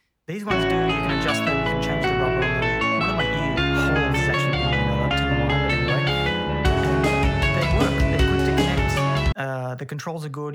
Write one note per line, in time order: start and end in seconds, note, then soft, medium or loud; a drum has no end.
0.50 1.23 A1 medium
0.50 1.65 A2 medium
0.50 1.09 E3 soft
0.50 0.70 C#4 medium
0.50 0.70 E4 medium
0.50 0.89 F#4 medium
0.54 0.90 F#4 medium
0.70 0.81 C#4 medium
0.81 1.28 E4 soft
0.89 1.09 G#4 medium
0.89 1.47 A4 medium
1.09 2.60 E3 medium
1.09 1.28 A4 medium
1.28 1.46 A2 medium
1.28 1.84 E4 medium
1.28 1.46 C#5 medium
1.47 2.01 A1 medium
1.47 2.03 G#4 medium
1.47 1.66 E5 medium
1.66 2.02 A2 medium
1.66 2.04 B4 medium
1.85 2.02 E4 medium
2.04 2.77 A1 medium
2.04 3.20 A2 medium
2.04 2.42 F#4 medium
2.25 2.82 E4 medium
2.42 2.61 G#4 medium
2.42 3.00 A4 medium
2.62 3.58 E3 medium
2.62 2.81 A4 medium
2.81 2.99 A2 medium
2.81 2.91 C#4 medium
2.81 3.00 C#5 medium
2.91 3.38 E4 soft
3.00 3.55 A1 medium
3.00 3.09 F#4 medium
3.00 3.20 E5 medium
3.09 3.57 G#4 soft
3.19 3.56 A2 medium
3.19 3.58 B4 medium
3.39 3.56 E4 medium
3.57 4.30 C#2 medium
3.57 4.16 C#3 medium
3.57 3.96 F4 medium
3.77 4.37 D4 medium
3.96 4.14 G#4 medium
3.96 4.54 A4 medium
4.14 5.10 F3 medium
4.14 4.34 A4 medium
4.34 4.52 C#3 medium
4.34 4.91 D4 medium
4.34 4.53 C#5 medium
4.53 5.08 C#2 medium
4.53 4.65 F#4 medium
4.53 4.73 F5 medium
4.65 5.12 G#4 soft
4.73 5.10 G#2 medium
4.73 5.10 B4 medium
4.92 5.09 D4 medium
5.11 5.84 C#2 medium
5.11 5.69 C#3 medium
5.11 5.49 F4 medium
5.31 5.89 D4 medium
5.50 5.69 G#4 medium
5.50 6.07 A4 medium
5.70 6.64 F3 medium
5.70 5.88 A4 medium
5.88 6.06 C#3 medium
5.88 6.47 D4 medium
5.88 6.07 C#5 medium
6.06 6.25 C#2 medium
6.06 6.69 G#4 medium
6.06 6.26 F5 medium
6.26 6.44 F2 medium
6.26 6.64 G#2 medium
6.26 6.65 B4 medium
6.46 6.64 D2 medium
6.46 6.64 D4 medium
6.65 7.39 C#2 medium
6.65 7.24 C#3 medium
6.65 7.22 F#3 medium
6.65 9.32 A3 medium
6.65 6.87 E4 medium
6.65 7.04 F#4 medium
6.65 kick loud
6.65 ride medium
6.70 7.05 G#4 medium
6.76 snare soft
6.84 6.95 C#4 medium
6.84 ride medium
6.95 7.41 E4 soft
7.04 7.23 G#4 medium
7.04 7.61 G#4 medium
7.04 snare loud
7.04 ride medium
7.23 8.52 F#3 medium
7.23 7.43 A4 medium
7.23 kick medium
7.23 ride medium
7.42 7.60 C#3 medium
7.42 7.99 E4 medium
7.42 7.62 C#5 medium
7.42 kick medium
7.42 ride medium
7.61 8.17 C#2 medium
7.61 8.17 B4 medium
7.61 7.81 E5 medium
7.61 ride medium
7.71 kick medium
7.80 8.16 C#3 medium
7.80 8.20 B4 medium
7.80 snare loud
7.80 ride medium
8.00 8.17 E4 medium
8.00 kick medium
8.00 ride medium
8.17 8.93 C#2 medium
8.17 8.76 C#3 medium
8.17 8.58 F#4 medium
8.17 kick loud
8.17 ride medium
8.38 8.49 C#4 medium
8.38 ride medium
8.49 8.95 E4 soft
8.58 8.77 G#4 medium
8.58 9.32 G#4 medium
8.58 snare loud
8.58 ride medium
8.77 9.32 F#3 medium
8.77 8.97 A4 medium
8.77 kick medium
8.77 ride medium
8.96 9.15 C#3 medium
8.96 9.06 C#4 medium
8.96 9.16 C#5 medium
8.96 ride medium
9.06 9.32 E4 medium
9.15 9.32 C#2 medium
9.15 9.32 B2 medium
9.15 9.32 E5 medium
9.15 ride medium
9.26 kick medium